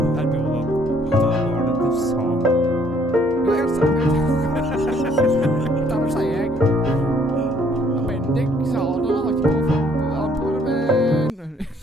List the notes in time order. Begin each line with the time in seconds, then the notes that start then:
Already playing: D#2 A#2 D#3 C#4 D#4 G4 A#4 C5
0.22 C#4
0.45 D#4
0.68 G4
0.89 C#4
1.12 A#1 C#5
1.36 F3
1.57 C4
1.80 F4
2.01 C4
2.23 F3
2.45 F2 C5
2.69 F3
2.92 C4
3.14 F4 A#4
3.37 C4
3.48 G#4
3.62 F3
3.81 D#2 A#4
4.05 D#3
4.28 C#4
4.52 D#4
4.74 G4
4.99 C#4
5.18 A#2 C5
5.44 D#3
5.69 C#4
5.94 D#4
6.16 G4
6.38 C#4
6.60 A#1 A#4
6.86 C#3
7.09 C4
7.33 C#4
7.58 F4
7.81 C4
8.04 F2
8.28 C#3
8.52 C4
8.76 C#4
8.98 F4
9.09 G#4
9.23 C4
9.44 D#2 A#4
9.69 D#3
9.94 C#4
10.18 D#4
10.42 G4
10.67 C#4
10.89 A#2 C5
11.11 D#3